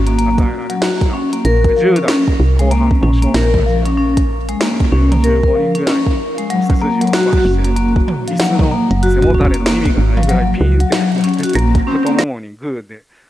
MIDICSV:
0, 0, Header, 1, 5, 480
1, 0, Start_track
1, 0, Key_signature, -5, "minor"
1, 0, Tempo, 631579
1, 1101, Time_signature, 4, 2, 24, 8
1, 9302, End_track
2, 0, Start_track
2, 0, Title_t, "Synth texture"
2, 0, Program_c, 0, 99
2, 8781, Note_on_c, 0, 60, 88
2, 8781, Note_on_c, 0, 72, 84
2, 9302, Note_off_c, 0, 60, 0
2, 9302, Note_off_c, 0, 72, 0
2, 9302, End_track
3, 0, Start_track
3, 0, Title_t, "Vibraphone"
3, 0, Program_c, 1, 11
3, 50, Note_on_c, 1, 58, 76
3, 128, Note_off_c, 1, 58, 0
3, 141, Note_on_c, 1, 58, 98
3, 226, Note_off_c, 1, 58, 0
3, 530, Note_on_c, 1, 54, 73
3, 582, Note_off_c, 1, 54, 0
3, 621, Note_on_c, 1, 66, 78
3, 706, Note_off_c, 1, 66, 0
3, 861, Note_on_c, 1, 61, 72
3, 912, Note_off_c, 1, 61, 0
3, 1010, Note_on_c, 1, 58, 74
3, 1088, Note_off_c, 1, 58, 0
3, 1101, Note_on_c, 1, 70, 100
3, 1228, Note_off_c, 1, 70, 0
3, 1250, Note_on_c, 1, 70, 75
3, 1281, Note_off_c, 1, 70, 0
3, 1341, Note_on_c, 1, 53, 72
3, 1426, Note_off_c, 1, 53, 0
3, 1490, Note_on_c, 1, 61, 73
3, 1568, Note_off_c, 1, 61, 0
3, 1581, Note_on_c, 1, 61, 104
3, 1666, Note_off_c, 1, 61, 0
3, 1970, Note_on_c, 1, 56, 79
3, 2022, Note_off_c, 1, 56, 0
3, 2062, Note_on_c, 1, 58, 99
3, 2146, Note_off_c, 1, 58, 0
3, 2302, Note_on_c, 1, 61, 93
3, 2428, Note_off_c, 1, 61, 0
3, 2451, Note_on_c, 1, 58, 74
3, 2481, Note_off_c, 1, 58, 0
3, 2541, Note_on_c, 1, 70, 101
3, 2668, Note_off_c, 1, 70, 0
3, 2690, Note_on_c, 1, 70, 71
3, 2721, Note_off_c, 1, 70, 0
3, 2781, Note_on_c, 1, 53, 75
3, 2866, Note_off_c, 1, 53, 0
3, 2930, Note_on_c, 1, 61, 76
3, 3008, Note_off_c, 1, 61, 0
3, 3021, Note_on_c, 1, 61, 102
3, 3106, Note_off_c, 1, 61, 0
3, 3410, Note_on_c, 1, 56, 79
3, 3462, Note_off_c, 1, 56, 0
3, 3501, Note_on_c, 1, 58, 101
3, 3586, Note_off_c, 1, 58, 0
3, 3741, Note_on_c, 1, 61, 96
3, 3868, Note_off_c, 1, 61, 0
3, 3890, Note_on_c, 1, 58, 80
3, 3921, Note_off_c, 1, 58, 0
3, 3981, Note_on_c, 1, 70, 100
3, 4108, Note_off_c, 1, 70, 0
3, 4130, Note_on_c, 1, 70, 74
3, 4161, Note_off_c, 1, 70, 0
3, 4221, Note_on_c, 1, 53, 72
3, 4306, Note_off_c, 1, 53, 0
3, 4370, Note_on_c, 1, 61, 75
3, 4448, Note_off_c, 1, 61, 0
3, 4461, Note_on_c, 1, 61, 98
3, 4546, Note_off_c, 1, 61, 0
3, 4850, Note_on_c, 1, 56, 75
3, 4902, Note_off_c, 1, 56, 0
3, 4941, Note_on_c, 1, 54, 105
3, 5026, Note_off_c, 1, 54, 0
3, 5181, Note_on_c, 1, 58, 99
3, 5308, Note_off_c, 1, 58, 0
3, 5330, Note_on_c, 1, 54, 77
3, 5361, Note_off_c, 1, 54, 0
3, 5421, Note_on_c, 1, 66, 104
3, 5548, Note_off_c, 1, 66, 0
3, 5570, Note_on_c, 1, 66, 80
3, 5601, Note_off_c, 1, 66, 0
3, 5661, Note_on_c, 1, 61, 73
3, 5746, Note_off_c, 1, 61, 0
3, 5810, Note_on_c, 1, 58, 77
3, 5888, Note_off_c, 1, 58, 0
3, 5901, Note_on_c, 1, 58, 98
3, 5985, Note_off_c, 1, 58, 0
3, 6290, Note_on_c, 1, 53, 74
3, 6342, Note_off_c, 1, 53, 0
3, 6381, Note_on_c, 1, 54, 99
3, 6466, Note_off_c, 1, 54, 0
3, 6621, Note_on_c, 1, 58, 98
3, 6748, Note_off_c, 1, 58, 0
3, 6770, Note_on_c, 1, 54, 72
3, 6801, Note_off_c, 1, 54, 0
3, 6861, Note_on_c, 1, 66, 107
3, 6988, Note_off_c, 1, 66, 0
3, 7010, Note_on_c, 1, 66, 77
3, 7041, Note_off_c, 1, 66, 0
3, 7101, Note_on_c, 1, 61, 76
3, 7186, Note_off_c, 1, 61, 0
3, 7250, Note_on_c, 1, 58, 76
3, 7328, Note_off_c, 1, 58, 0
3, 7341, Note_on_c, 1, 58, 101
3, 7426, Note_off_c, 1, 58, 0
3, 7730, Note_on_c, 1, 53, 76
3, 7782, Note_off_c, 1, 53, 0
3, 7821, Note_on_c, 1, 54, 98
3, 7906, Note_off_c, 1, 54, 0
3, 8061, Note_on_c, 1, 66, 71
3, 8146, Note_off_c, 1, 66, 0
3, 8210, Note_on_c, 1, 54, 73
3, 8241, Note_off_c, 1, 54, 0
3, 8301, Note_on_c, 1, 54, 83
3, 8386, Note_off_c, 1, 54, 0
3, 8450, Note_on_c, 1, 54, 71
3, 8528, Note_off_c, 1, 54, 0
3, 8541, Note_on_c, 1, 61, 73
3, 8625, Note_off_c, 1, 61, 0
3, 8690, Note_on_c, 1, 66, 75
3, 8768, Note_off_c, 1, 66, 0
3, 8781, Note_on_c, 1, 58, 104
3, 8866, Note_off_c, 1, 58, 0
3, 9021, Note_on_c, 1, 61, 95
3, 9148, Note_off_c, 1, 61, 0
3, 9170, Note_on_c, 1, 58, 76
3, 9201, Note_off_c, 1, 58, 0
3, 9261, Note_on_c, 1, 53, 86
3, 9302, Note_off_c, 1, 53, 0
3, 9302, End_track
4, 0, Start_track
4, 0, Title_t, "FM bass"
4, 0, Program_c, 2, 39
4, 0, Note_on_c, 2, 32, 86
4, 337, Note_off_c, 2, 32, 0
4, 1102, Note_on_c, 2, 34, 98
4, 1286, Note_off_c, 2, 34, 0
4, 1822, Note_on_c, 2, 36, 88
4, 2257, Note_off_c, 2, 36, 0
4, 2302, Note_on_c, 2, 34, 104
4, 2486, Note_off_c, 2, 34, 0
4, 2542, Note_on_c, 2, 34, 98
4, 3457, Note_off_c, 2, 34, 0
4, 3742, Note_on_c, 2, 36, 91
4, 4177, Note_off_c, 2, 36, 0
4, 5661, Note_on_c, 2, 30, 90
4, 6097, Note_off_c, 2, 30, 0
4, 6770, Note_on_c, 2, 30, 104
4, 7537, Note_off_c, 2, 30, 0
4, 7581, Note_on_c, 2, 32, 85
4, 8017, Note_off_c, 2, 32, 0
4, 8061, Note_on_c, 2, 37, 100
4, 8246, Note_off_c, 2, 37, 0
4, 8781, Note_on_c, 2, 34, 99
4, 8966, Note_off_c, 2, 34, 0
4, 9302, End_track
5, 0, Start_track
5, 0, Title_t, "Drums"
5, 50, Note_on_c, 9, 42, 50
5, 126, Note_off_c, 9, 42, 0
5, 142, Note_on_c, 9, 42, 64
5, 218, Note_off_c, 9, 42, 0
5, 290, Note_on_c, 9, 36, 122
5, 290, Note_on_c, 9, 42, 36
5, 366, Note_off_c, 9, 36, 0
5, 366, Note_off_c, 9, 42, 0
5, 530, Note_on_c, 9, 42, 51
5, 606, Note_off_c, 9, 42, 0
5, 621, Note_on_c, 9, 38, 119
5, 621, Note_on_c, 9, 42, 65
5, 697, Note_off_c, 9, 38, 0
5, 697, Note_off_c, 9, 42, 0
5, 770, Note_on_c, 9, 36, 121
5, 770, Note_on_c, 9, 42, 37
5, 846, Note_off_c, 9, 36, 0
5, 846, Note_off_c, 9, 42, 0
5, 1010, Note_on_c, 9, 42, 50
5, 1086, Note_off_c, 9, 42, 0
5, 1101, Note_on_c, 9, 42, 64
5, 1177, Note_off_c, 9, 42, 0
5, 1250, Note_on_c, 9, 36, 116
5, 1250, Note_on_c, 9, 42, 33
5, 1326, Note_off_c, 9, 36, 0
5, 1326, Note_off_c, 9, 42, 0
5, 1490, Note_on_c, 9, 42, 50
5, 1566, Note_off_c, 9, 42, 0
5, 1582, Note_on_c, 9, 38, 109
5, 1582, Note_on_c, 9, 42, 60
5, 1658, Note_off_c, 9, 38, 0
5, 1658, Note_off_c, 9, 42, 0
5, 1730, Note_on_c, 9, 36, 98
5, 1806, Note_off_c, 9, 36, 0
5, 1970, Note_on_c, 9, 42, 49
5, 2046, Note_off_c, 9, 42, 0
5, 2061, Note_on_c, 9, 42, 60
5, 2137, Note_off_c, 9, 42, 0
5, 2210, Note_on_c, 9, 36, 120
5, 2286, Note_off_c, 9, 36, 0
5, 2301, Note_on_c, 9, 45, 84
5, 2377, Note_off_c, 9, 45, 0
5, 2450, Note_on_c, 9, 42, 49
5, 2526, Note_off_c, 9, 42, 0
5, 2541, Note_on_c, 9, 38, 115
5, 2541, Note_on_c, 9, 42, 62
5, 2617, Note_off_c, 9, 38, 0
5, 2617, Note_off_c, 9, 42, 0
5, 2690, Note_on_c, 9, 36, 114
5, 2690, Note_on_c, 9, 45, 100
5, 2766, Note_off_c, 9, 36, 0
5, 2766, Note_off_c, 9, 45, 0
5, 2930, Note_on_c, 9, 42, 50
5, 3006, Note_off_c, 9, 42, 0
5, 3170, Note_on_c, 9, 36, 101
5, 3170, Note_on_c, 9, 42, 61
5, 3246, Note_off_c, 9, 36, 0
5, 3246, Note_off_c, 9, 42, 0
5, 3410, Note_on_c, 9, 42, 49
5, 3486, Note_off_c, 9, 42, 0
5, 3501, Note_on_c, 9, 38, 111
5, 3501, Note_on_c, 9, 42, 58
5, 3577, Note_off_c, 9, 38, 0
5, 3577, Note_off_c, 9, 42, 0
5, 3650, Note_on_c, 9, 36, 112
5, 3650, Note_on_c, 9, 42, 33
5, 3726, Note_off_c, 9, 36, 0
5, 3726, Note_off_c, 9, 42, 0
5, 3890, Note_on_c, 9, 42, 50
5, 3890, Note_on_c, 9, 45, 99
5, 3966, Note_off_c, 9, 42, 0
5, 3966, Note_off_c, 9, 45, 0
5, 3981, Note_on_c, 9, 42, 60
5, 4057, Note_off_c, 9, 42, 0
5, 4130, Note_on_c, 9, 36, 115
5, 4206, Note_off_c, 9, 36, 0
5, 4370, Note_on_c, 9, 42, 51
5, 4446, Note_off_c, 9, 42, 0
5, 4461, Note_on_c, 9, 38, 112
5, 4461, Note_on_c, 9, 42, 64
5, 4537, Note_off_c, 9, 38, 0
5, 4537, Note_off_c, 9, 42, 0
5, 4610, Note_on_c, 9, 36, 103
5, 4686, Note_off_c, 9, 36, 0
5, 4850, Note_on_c, 9, 42, 49
5, 4926, Note_off_c, 9, 42, 0
5, 4941, Note_on_c, 9, 42, 62
5, 5017, Note_off_c, 9, 42, 0
5, 5090, Note_on_c, 9, 36, 112
5, 5090, Note_on_c, 9, 42, 36
5, 5166, Note_off_c, 9, 36, 0
5, 5166, Note_off_c, 9, 42, 0
5, 5330, Note_on_c, 9, 42, 51
5, 5376, Note_off_c, 9, 42, 0
5, 5376, Note_on_c, 9, 42, 40
5, 5421, Note_off_c, 9, 42, 0
5, 5421, Note_on_c, 9, 38, 106
5, 5421, Note_on_c, 9, 42, 60
5, 5496, Note_off_c, 9, 42, 0
5, 5496, Note_on_c, 9, 42, 26
5, 5497, Note_off_c, 9, 38, 0
5, 5570, Note_off_c, 9, 42, 0
5, 5570, Note_on_c, 9, 36, 105
5, 5570, Note_on_c, 9, 42, 34
5, 5646, Note_off_c, 9, 36, 0
5, 5646, Note_off_c, 9, 42, 0
5, 5810, Note_on_c, 9, 42, 51
5, 5886, Note_off_c, 9, 42, 0
5, 5901, Note_on_c, 9, 42, 60
5, 5977, Note_off_c, 9, 42, 0
5, 6050, Note_on_c, 9, 36, 105
5, 6126, Note_off_c, 9, 36, 0
5, 6141, Note_on_c, 9, 45, 89
5, 6217, Note_off_c, 9, 45, 0
5, 6290, Note_on_c, 9, 42, 49
5, 6366, Note_off_c, 9, 42, 0
5, 6381, Note_on_c, 9, 38, 110
5, 6381, Note_on_c, 9, 42, 59
5, 6457, Note_off_c, 9, 38, 0
5, 6457, Note_off_c, 9, 42, 0
5, 6530, Note_on_c, 9, 36, 113
5, 6530, Note_on_c, 9, 45, 102
5, 6606, Note_off_c, 9, 36, 0
5, 6606, Note_off_c, 9, 45, 0
5, 6770, Note_on_c, 9, 42, 49
5, 6846, Note_off_c, 9, 42, 0
5, 6862, Note_on_c, 9, 42, 67
5, 6938, Note_off_c, 9, 42, 0
5, 7010, Note_on_c, 9, 36, 52
5, 7010, Note_on_c, 9, 42, 36
5, 7021, Note_off_c, 9, 36, 0
5, 7021, Note_on_c, 9, 36, 61
5, 7071, Note_off_c, 9, 36, 0
5, 7071, Note_on_c, 9, 36, 70
5, 7086, Note_off_c, 9, 42, 0
5, 7101, Note_off_c, 9, 36, 0
5, 7101, Note_on_c, 9, 36, 82
5, 7151, Note_off_c, 9, 36, 0
5, 7151, Note_on_c, 9, 36, 93
5, 7181, Note_off_c, 9, 36, 0
5, 7181, Note_on_c, 9, 36, 100
5, 7250, Note_on_c, 9, 42, 53
5, 7257, Note_off_c, 9, 36, 0
5, 7326, Note_off_c, 9, 42, 0
5, 7341, Note_on_c, 9, 38, 108
5, 7341, Note_on_c, 9, 42, 64
5, 7417, Note_off_c, 9, 38, 0
5, 7417, Note_off_c, 9, 42, 0
5, 7490, Note_on_c, 9, 36, 99
5, 7490, Note_on_c, 9, 42, 36
5, 7566, Note_off_c, 9, 36, 0
5, 7566, Note_off_c, 9, 42, 0
5, 7730, Note_on_c, 9, 45, 94
5, 7775, Note_on_c, 9, 42, 52
5, 7806, Note_off_c, 9, 45, 0
5, 7821, Note_off_c, 9, 42, 0
5, 7821, Note_on_c, 9, 42, 63
5, 7897, Note_off_c, 9, 42, 0
5, 8210, Note_on_c, 9, 42, 54
5, 8286, Note_off_c, 9, 42, 0
5, 8301, Note_on_c, 9, 38, 111
5, 8301, Note_on_c, 9, 42, 64
5, 8377, Note_off_c, 9, 38, 0
5, 8377, Note_off_c, 9, 42, 0
5, 8450, Note_on_c, 9, 42, 17
5, 8472, Note_off_c, 9, 42, 0
5, 8472, Note_on_c, 9, 42, 19
5, 8495, Note_off_c, 9, 42, 0
5, 8495, Note_on_c, 9, 42, 23
5, 8518, Note_off_c, 9, 42, 0
5, 8518, Note_on_c, 9, 42, 24
5, 8541, Note_off_c, 9, 42, 0
5, 8541, Note_on_c, 9, 42, 53
5, 8578, Note_off_c, 9, 42, 0
5, 8578, Note_on_c, 9, 42, 29
5, 8615, Note_off_c, 9, 42, 0
5, 8615, Note_on_c, 9, 42, 30
5, 8653, Note_off_c, 9, 42, 0
5, 8653, Note_on_c, 9, 42, 32
5, 8665, Note_off_c, 9, 42, 0
5, 8665, Note_on_c, 9, 42, 34
5, 8690, Note_off_c, 9, 42, 0
5, 8690, Note_on_c, 9, 42, 72
5, 8705, Note_off_c, 9, 42, 0
5, 8705, Note_on_c, 9, 42, 38
5, 8736, Note_off_c, 9, 42, 0
5, 8736, Note_on_c, 9, 42, 43
5, 8766, Note_off_c, 9, 42, 0
5, 8766, Note_on_c, 9, 42, 48
5, 8781, Note_off_c, 9, 42, 0
5, 8781, Note_on_c, 9, 42, 86
5, 8781, Note_on_c, 9, 75, 54
5, 8857, Note_off_c, 9, 42, 0
5, 8857, Note_off_c, 9, 75, 0
5, 8930, Note_on_c, 9, 36, 112
5, 8930, Note_on_c, 9, 42, 36
5, 9006, Note_off_c, 9, 36, 0
5, 9006, Note_off_c, 9, 42, 0
5, 9170, Note_on_c, 9, 42, 55
5, 9246, Note_off_c, 9, 42, 0
5, 9261, Note_on_c, 9, 38, 115
5, 9261, Note_on_c, 9, 42, 68
5, 9261, Note_on_c, 9, 75, 76
5, 9302, Note_off_c, 9, 38, 0
5, 9302, Note_off_c, 9, 42, 0
5, 9302, Note_off_c, 9, 75, 0
5, 9302, End_track
0, 0, End_of_file